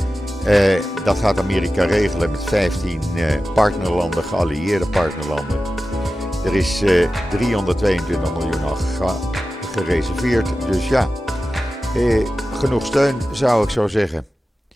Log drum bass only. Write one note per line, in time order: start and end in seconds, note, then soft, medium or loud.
0.00 0.39 B1 loud
0.42 0.54 A1 medium
1.10 1.49 A1 loud
1.52 1.89 C2 medium
1.92 2.18 A1 loud
2.20 2.59 A1 medium
2.63 3.04 A1 medium
3.02 3.28 C2 loud
3.30 3.74 F#1 loud
3.73 4.14 A1 medium
4.12 4.41 F#1 loud
4.40 4.79 A1 loud
4.83 4.94 F#1 medium
5.50 5.89 F#1 loud
5.93 6.29 B1 medium
6.33 6.58 F#1 loud
6.60 6.99 F#1 loud
7.03 7.44 F#1 medium
7.43 7.68 A1 loud
7.70 8.10 A1 loud
8.13 8.50 B1 loud
8.53 8.78 A1 loud
8.80 9.20 B1 loud
9.23 9.34 A1 loud
9.90 10.30 A1 loud
10.33 10.70 C2 medium
10.73 10.98 A1 loud
11.00 11.14 A1 loud
11.28 11.42 A1 loud
11.43 11.55 C2 medium
11.56 11.70 B1 loud
11.83 11.97 A1 loud
11.98 12.10 A1 medium
12.11 12.55 F#1 loud
12.53 12.95 A1 medium
12.93 13.22 F#1 loud
13.21 13.60 A1 loud
13.63 13.75 F#1 medium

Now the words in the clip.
Uh, dat gaat Amerika regelen met 15 partnerlanden, geallieerde partnerlanden. Er is 322 miljoen al gereserveerd. Dus ja, genoeg steun zou ik zo zeggen.